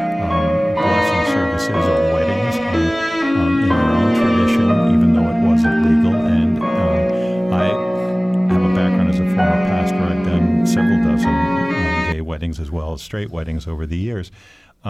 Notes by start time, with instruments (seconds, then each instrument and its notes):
Already playing: harp C#2 F3 C#4 D#4 F4 G#4 A#4 C5 C#5 D#5 F5 C#6 D#6 F6, cello G#3
0.30 harp C#5 C#6
0.77 harp A1 B4 B5, cello D#4
1.26 cello C#4
1.74 harp E3 C#5 C#6, cello B3
2.73 cello E4, harp E4 A4
3.22 cello C#4
3.70 harp D#1 D#2 C5 C6, cello C4
4.18 harp D5 D6
4.68 harp F3 D#5 D#6, cello A#3
5.16 harp F5 F6
5.64 harp D#4 G4 G5 G6
6.12 harp D#5 D#6
6.61 harp B1 C#5 C#6, cello G#3
7.10 cello F#3
7.58 harp F#3 D#5 D#6
8.49 cello B3, harp C#4 F#4
8.96 cello G#3
9.38 harp F#1 F#5 F#6
10.33 harp F3, cello A#3
10.77 harp G#5 G#6
11.23 cello C#4, harp C#4 G#4 A#5 A#6
11.70 cello D#4